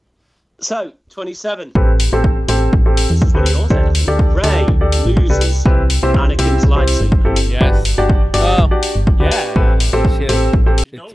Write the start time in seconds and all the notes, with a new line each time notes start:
1.75 A1 C4 G4 A4 B4, kick
2.00 open hi-hat
2.13 A1 C4 G4 A4 C5
2.24 kick
2.48 A1 C4 G4 A4 C5, open hi-hat
2.73 A1, kick
2.86 C4 G4 A4 C5
2.97 open hi-hat
3.10 E2
3.22 kick
3.34 D2 C4 G4 A4 B4
3.46 open hi-hat
3.70 D2 D4 G4 A4 C5, kick
3.95 open hi-hat
4.08 D2 D4 G4 A4 D5
4.19 kick
4.44 D2 D4 G4 A4 D5, open hi-hat
4.68 D2, kick
4.81 D4 G4 A4 D5
4.92 open hi-hat
5.05 A1
5.17 kick
5.30 C2 D4 G4 A4 B4
5.41 open hi-hat
5.66 C2 C4 E4 G4 B4, kick
5.90 open hi-hat
6.03 C2 C4 E4 G4 C5
6.14 kick
6.39 C2 C4 E4 G4 C5, open hi-hat
6.63 C2, kick
6.76 C4 E4 G4 C5
6.88 open hi-hat
7.00 G1
7.12 kick
7.25 G1 C4 E4 G4 A4
7.36 open hi-hat
7.61 G1 D4 F#4 G4 B4, kick
7.85 open hi-hat
7.98 G1 D4 F#4 G4 D5
8.09 kick
8.34 G1 D4 F#4 G4 D5, open hi-hat
8.58 G1, kick
8.71 D4 F#4 G4 D5
8.83 open hi-hat
8.96 G1
9.07 kick
9.20 D2 D4 F#4 G4 B4
9.31 open hi-hat
9.56 A1 C4 G4 A4 B4, kick
9.80 open hi-hat
9.93 A1 C4 G4 A4 C5
10.05 kick
10.29 A1 C4 G4 A4 C5, open hi-hat
10.53 A1, kick
10.66 C4 G4 A4 C5
10.78 open hi-hat